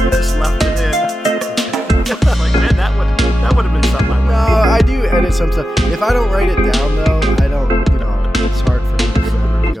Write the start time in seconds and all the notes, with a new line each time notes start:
Already playing: A3 C4 F4
0.12 F1 C5, shaker
0.28 closed hi-hat, shaker
0.45 closed hi-hat, shaker
0.60 G1 A3 C4 F4 A4 D#5, kick, snare, closed hi-hat, shaker
0.76 shaker
0.93 F5, closed hi-hat, shaker
1.09 closed hi-hat, shaker
1.25 A3 C4 F4 A4 D#5, closed hi-hat, shaker
1.41 cross-stick, shaker
1.57 snare, closed hi-hat, shaker
1.73 closed hi-hat, high timbale, shaker
1.89 F1 A3 C4 F4 A4, kick, closed hi-hat
2.06 snare, shaker
2.22 A#1 G#3 A#3 C#4, kick, crash
2.54 A#3 C#4 F4 G#4
2.70 G#1, kick
3.19 A#1 A#3 C#4 F4 G#4, snare
3.51 A#1, kick
3.83 F4 G#4, snare
3.99 C2 A#3 C#4 F4 G#4, kick
4.48 A#1 F4 G#4
4.64 A#3 C#4 F4 G#4
4.80 F1 F3 C4 G4 G#4, kick
5.12 G#3 C4 F4 G4
5.29 F1
5.77 G#1 G#3 C4 F4 G4, kick, snare
6.09 F1
6.41 F4 G4
6.57 F1 G#3 C4 F4 G4
6.74 snare
7.06 G#1 F4 G4, kick
7.22 G#3 C4 F4 G4, snare
7.38 F1 F3 A3, kick
7.70 A3 C4 F4 A4
7.86 F1, kick
8.35 G1 A3 C4 F4 A4, snare
8.67 G1, kick
8.99 F4 A4, snare
9.15 A1 A3 C4 F4 A4, kick
9.64 G1 F4 A4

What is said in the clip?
You just left it in. it's like, man, that would that would have been something I would. No, I do edit some stuff. If I don't write it down, though, I don't. You know, it's hard for me to remember to go